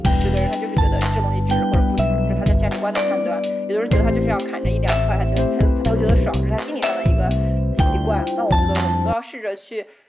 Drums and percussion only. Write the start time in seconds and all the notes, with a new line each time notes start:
0.05 kick, closed hi-hat, crash
0.21 closed hi-hat
0.37 closed hi-hat
0.53 closed hi-hat
0.77 kick
1.01 clap, closed hi-hat
1.50 closed hi-hat
1.74 kick
1.98 closed hi-hat
2.46 kick, closed hi-hat
2.72 clap
2.95 clap, closed hi-hat
3.44 closed hi-hat
3.91 kick, closed hi-hat
4.40 closed hi-hat
4.88 clap, closed hi-hat
5.37 closed hi-hat
5.61 kick
5.85 closed hi-hat
6.09 kick
6.34 closed hi-hat
6.59 clap
6.82 clap, closed hi-hat
7.06 kick
7.31 closed hi-hat
7.79 kick, closed hi-hat
8.27 closed hi-hat
8.51 kick
8.75 clap, closed hi-hat